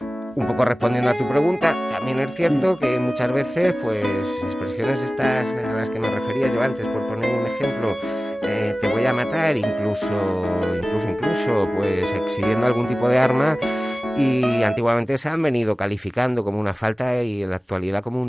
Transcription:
0.01 A3 C#4 E4
0.41 A3 C#4 F#4
0.80 A3 C#4 F#4
1.03 G#4
1.21 A3 C#4 F#4
1.61 A3 C#4 F#4 C#5
2.01 A3 C#4 F#4
2.41 A3 C#4 F#4
2.82 B3 C#4 D#4 D#5
3.22 B3 C#4 D#4
3.62 B3 C#4 D#4 C#5
4.02 B3 C#4 D#4 B4
4.42 B3 C#4 D#4
4.82 B3 C#4 D#4 G#4
5.22 A3 C4 E4 A4
5.63 A3 C4 E4
6.02 A3 C4 E4 B4
6.43 A3 C4 E4
6.83 A3 C4 E4
7.22 A3 C4 E4 C5
7.62 G#3 C#4 E4 C#5
8.02 G#3 C#4 E4
8.42 G#3 C#4 E4 B4
8.83 G#3 C#4 E4 C#5
9.23 G#3 C#4 E4
9.39 B4
9.62 G#3 C#4 E4 D#5
10.02 G#3 D#4 E4
10.43 G#3 D#4 E4
10.63 B4
10.83 G#3 D#4 E4 A4
11.23 G#3 D#4 E4 G#4
11.63 G#3 D#4 E4
11.83 A4
12.02 G#3 D#4 E4 B4
12.43 A3 E4 F#4 C#5
12.84 A3 E4 F#4
13.23 A3 E4 F#4 B4
13.62 A3 E4 F#4 C#5
14.03 A3 E4 F#4
14.43 A3 E4 F#4 E5

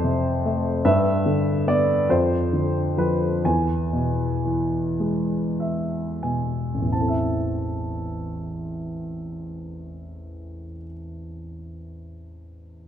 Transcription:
Already playing: F2 A4 C5
0.04 C3
0.45 A3
0.85 G2 B4 E5
1.26 D3
1.67 B3 D5
2.09 F2 F4 C5
2.53 D3
2.97 F3 B4
3.44 E2 B4 G#5
3.93 B2
4.45 E3
5.00 G#3
5.60 E5
6.23 B2 G#5
6.74 A1
6.81 E2
6.87 E3
6.92 C4 A5
7.01 A4
7.08 E5

